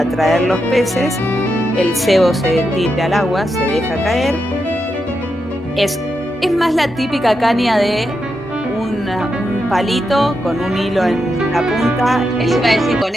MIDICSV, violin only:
0, 0, Header, 1, 2, 480
1, 0, Start_track
1, 0, Key_signature, 2, "minor"
1, 0, Tempo, 555042
1, 55, Time_signature, 2, 2, 24, 8
1, 3895, Tempo, 571973
1, 6775, Tempo, 553506
1, 11185, End_track
2, 0, Start_track
2, 0, Title_t, "Violin"
2, 0, Program_c, 0, 40
2, 185, Note_on_c, 0, 74, 76
2, 301, Note_on_c, 0, 73, 68
2, 314, Note_off_c, 0, 74, 0
2, 420, Note_off_c, 0, 73, 0
2, 427, Note_on_c, 0, 71, 76
2, 538, Note_off_c, 0, 71, 0
2, 543, Note_on_c, 0, 70, 78
2, 778, Note_off_c, 0, 70, 0
2, 789, Note_on_c, 0, 66, 81
2, 1026, Note_on_c, 0, 67, 85
2, 1039, Note_off_c, 0, 66, 0
2, 1267, Note_on_c, 0, 69, 84
2, 1280, Note_off_c, 0, 67, 0
2, 1501, Note_off_c, 0, 69, 0
2, 1506, Note_on_c, 0, 71, 83
2, 1739, Note_off_c, 0, 71, 0
2, 1742, Note_on_c, 0, 64, 76
2, 1871, Note_on_c, 0, 66, 66
2, 1884, Note_off_c, 0, 64, 0
2, 1986, Note_off_c, 0, 66, 0
2, 2108, Note_on_c, 0, 78, 76
2, 2154, Note_off_c, 0, 78, 0
2, 2223, Note_on_c, 0, 76, 74
2, 2270, Note_off_c, 0, 76, 0
2, 2346, Note_on_c, 0, 73, 79
2, 2392, Note_off_c, 0, 73, 0
2, 2464, Note_on_c, 0, 71, 74
2, 2533, Note_off_c, 0, 71, 0
2, 2705, Note_on_c, 0, 69, 78
2, 2774, Note_off_c, 0, 69, 0
2, 3068, Note_on_c, 0, 81, 81
2, 3183, Note_on_c, 0, 79, 73
2, 3196, Note_off_c, 0, 81, 0
2, 3299, Note_off_c, 0, 79, 0
2, 3310, Note_on_c, 0, 78, 81
2, 3355, Note_off_c, 0, 78, 0
2, 3421, Note_on_c, 0, 76, 76
2, 3660, Note_on_c, 0, 71, 77
2, 3673, Note_off_c, 0, 76, 0
2, 3902, Note_on_c, 0, 74, 74
2, 3915, Note_off_c, 0, 71, 0
2, 4011, Note_off_c, 0, 74, 0
2, 4016, Note_on_c, 0, 76, 70
2, 4245, Note_off_c, 0, 76, 0
2, 4259, Note_on_c, 0, 74, 63
2, 4304, Note_off_c, 0, 74, 0
2, 4367, Note_on_c, 0, 73, 61
2, 4415, Note_off_c, 0, 73, 0
2, 4490, Note_on_c, 0, 71, 56
2, 4557, Note_off_c, 0, 71, 0
2, 4733, Note_on_c, 0, 73, 55
2, 4781, Note_off_c, 0, 73, 0
2, 4855, Note_on_c, 0, 74, 60
2, 5573, Note_off_c, 0, 74, 0
2, 5835, Note_on_c, 0, 66, 39
2, 6779, Note_on_c, 0, 67, 44
2, 6792, Note_off_c, 0, 66, 0
2, 7743, Note_on_c, 0, 66, 44
2, 7756, Note_off_c, 0, 67, 0
2, 9649, Note_off_c, 0, 66, 0
2, 9654, Note_on_c, 0, 66, 57
2, 10612, Note_on_c, 0, 68, 57
2, 10625, Note_off_c, 0, 66, 0
2, 11099, Note_on_c, 0, 69, 59
2, 11112, Note_off_c, 0, 68, 0
2, 11185, Note_off_c, 0, 69, 0
2, 11185, End_track
0, 0, End_of_file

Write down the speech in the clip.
atraer los peces, el cebo se tira al agua, se deja caer, es, es más la típica caña de una- un palito con un hilo en la punta. Eso iba a decir, con